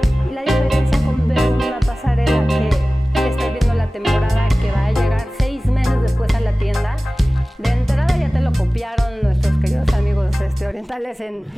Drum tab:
HH |x-xxx-xxx-xxx-xx|x-xxx-xxx-xxx-xx|x-xxx-xxx-xxx-xx|
SD |--r-r-------r---|--r-r-------r---|--r-r-------r---|
BD |o---o---o---o---|o---o---o---o---|o---o---o---o---|